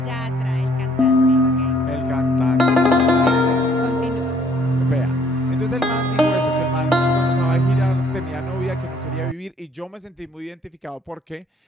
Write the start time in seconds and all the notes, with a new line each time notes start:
Already playing: F2 C3 A#3
0.99 C4
2.60 F4
2.68 G#4
2.76 F4
2.85 G#4
2.92 F4
3.00 G#4
3.08 F4
3.27 A#4
3.98 F2 C3
5.82 G#4
6.19 D#4
6.92 F4